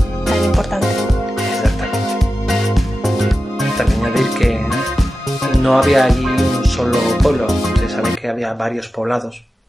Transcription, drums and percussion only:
0.00 cabasa
0.26 open hi-hat, cabasa
0.42 closed hi-hat, cabasa
0.54 kick, snare, closed hi-hat, cabasa
0.82 open hi-hat, cabasa
0.98 closed hi-hat, cabasa
1.10 kick, closed hi-hat, cabasa
1.37 open hi-hat, cabasa
1.53 closed hi-hat, cabasa
1.65 kick, snare, closed hi-hat, cabasa
1.93 open hi-hat, cabasa
2.09 closed hi-hat, cabasa
2.21 kick, closed hi-hat, cabasa
2.48 open hi-hat, cabasa
2.64 closed hi-hat, cabasa
2.77 kick, snare, closed hi-hat, cabasa
3.04 open hi-hat, cabasa
3.19 closed hi-hat, cabasa
3.31 kick, closed hi-hat, cabasa
3.60 open hi-hat, cabasa
3.75 closed hi-hat, cabasa
3.87 kick, snare, closed hi-hat, cabasa
4.16 snare, open hi-hat, cabasa
4.32 closed hi-hat, cabasa
4.43 kick, closed hi-hat, cabasa
4.72 open hi-hat, cabasa
4.86 closed hi-hat, cabasa
4.98 kick, snare, closed hi-hat, cabasa
5.27 open hi-hat, cabasa
5.42 closed hi-hat, cabasa
5.54 kick, closed hi-hat, crash, cabasa
5.82 open hi-hat, cabasa
5.98 closed hi-hat, cabasa
6.09 kick, snare, closed hi-hat, cabasa
6.37 open hi-hat, cabasa
6.53 closed hi-hat, cabasa
6.65 kick, closed hi-hat, cabasa
6.93 open hi-hat, cabasa
7.09 closed hi-hat, cabasa
7.20 kick, snare, closed hi-hat, cabasa
7.49 open hi-hat, cabasa
7.64 closed hi-hat, cabasa
7.76 kick, closed hi-hat, cabasa
8.04 open hi-hat, cabasa

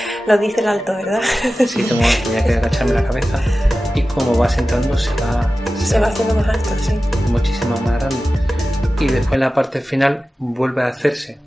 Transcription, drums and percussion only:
0.05 closed hi-hat
0.19 closed hi-hat
0.43 closed hi-hat
0.54 closed hi-hat
0.68 closed hi-hat
0.92 closed hi-hat
1.03 closed hi-hat
1.17 closed hi-hat
1.41 closed hi-hat
1.76 snare
1.90 mid tom
2.00 kick, djembe tone, shaker
2.15 closed hi-hat, djembe tone, shaker
2.25 open hi-hat, djembe slap, shaker
2.39 closed hi-hat, shaker
2.49 kick, shaker
2.63 cross-stick, closed hi-hat, shaker
2.73 open hi-hat, shaker
2.88 closed hi-hat, shaker
2.98 kick, shaker
3.12 closed hi-hat, shaker
3.22 cross-stick, mid tom, open hi-hat, djembe slap, djembe tone, djembe bass, shaker
3.36 kick, closed hi-hat, shaker
3.46 kick, shaker
3.61 shaker
3.71 cross-stick, mid tom, open hi-hat, djembe slap, djembe tone, shaker
3.85 closed hi-hat, shaker
3.95 kick, djembe tone, shaker
4.09 closed hi-hat, djembe tone, shaker
4.20 open hi-hat, djembe slap, shaker
4.34 closed hi-hat, shaker
4.44 kick, shaker
4.59 cross-stick, closed hi-hat, shaker
4.68 open hi-hat, djembe bass, shaker
4.83 closed hi-hat, shaker
4.93 kick, djembe tone, shaker
5.07 closed hi-hat, djembe slap, shaker
5.18 cross-stick, mid tom, open hi-hat, shaker
5.31 kick, closed hi-hat, shaker
5.42 kick, shaker
5.57 shaker
5.66 cross-stick, open hi-hat, djembe tone, shaker
5.80 closed hi-hat, djembe bass, shaker
5.90 kick, djembe tone, shaker
6.05 closed hi-hat, djembe tone, shaker
6.15 open hi-hat, djembe slap, shaker
6.30 closed hi-hat, shaker
6.39 kick, shaker
6.54 cross-stick, closed hi-hat, shaker
6.64 open hi-hat, shaker
6.78 closed hi-hat, shaker
6.88 kick, shaker
7.03 closed hi-hat, shaker
7.12 cross-stick, mid tom, open hi-hat, djembe slap, djembe tone, djembe bass, shaker
7.27 kick, closed hi-hat, shaker
7.37 kick, shaker
7.52 shaker
7.61 cross-stick, mid tom, open hi-hat, djembe slap, djembe tone, shaker
7.76 closed hi-hat, shaker
7.86 kick, djembe tone, shaker
8.00 closed hi-hat, djembe tone, shaker
8.11 open hi-hat, djembe slap, shaker
8.25 closed hi-hat, shaker
8.34 kick, shaker
8.49 cross-stick, closed hi-hat, shaker
8.58 open hi-hat, djembe bass, shaker
8.73 closed hi-hat, shaker
8.83 kick, djembe tone, shaker
8.97 closed hi-hat, djembe slap, shaker
9.08 cross-stick, mid tom, open hi-hat, shaker
9.22 kick, closed hi-hat, shaker
9.32 kick

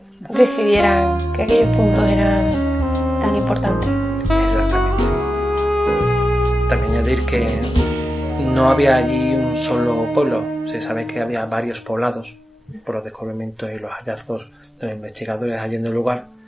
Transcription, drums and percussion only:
0.76 open hi-hat
1.19 closed hi-hat
1.48 snare, ride
2.07 cross-stick, closed hi-hat
2.36 open hi-hat
2.51 snare, open hi-hat
2.79 kick
2.95 closed hi-hat
3.23 open hi-hat
3.38 open hi-hat
3.82 cross-stick, closed hi-hat
4.26 open hi-hat
4.69 closed hi-hat
4.98 snare, ride
5.57 cross-stick, closed hi-hat
5.86 open hi-hat
6.01 open hi-hat
6.45 closed hi-hat
6.74 open hi-hat
6.89 open hi-hat
7.03 snare
7.18 snare
7.47 snare
7.62 snare
7.76 kick, snare, crash

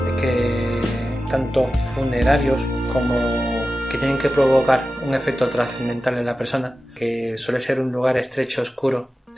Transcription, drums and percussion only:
0.38 closed hi-hat
0.82 snare, closed hi-hat
1.27 closed hi-hat
1.74 kick, closed hi-hat
2.22 kick, splash

